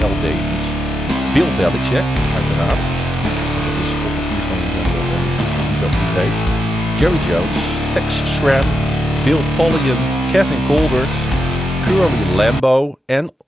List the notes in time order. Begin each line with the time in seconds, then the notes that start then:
Already playing: D1 D2 A2 D3
0.01 kick, crash
0.55 crash
1.09 C2 C3 G3 C4, snare, crash
1.62 crash
2.16 D1 D2 A2 D3, kick, crash
2.70 F1 F2 C3 F3, kick, crash
3.24 D1 D2 A2 D3, snare, crash
3.78 crash
4.31 crash
4.85 F1 F2 C3 F3, kick, crash
5.39 D1 D2 A2 D3, snare, crash
5.67 snare
5.93 A1 A2 E3 A3, kick, crash
6.47 kick, crash
7.00 D1 D2 A2 D3, kick, crash
7.55 snare, crash
8.10 crash
8.62 kick, crash
9.17 crash
9.70 C2 C3 G3 C4, snare, crash
9.99 snare
10.24 crash
10.78 D1 D2 A2 D3, kick, crash
11.32 F1 F2 C3 F3, kick, crash
11.85 D1 D2 A2 D3, snare, crash
12.40 crash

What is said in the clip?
L. Davis. Bill Belichick, uiteraard. Want dat is op papier gewoon een general manager, voor wie dat niet weet. Jerry Jones, Tex Schramm, Bill Polian, Kevin Colbert, Curly Lambo en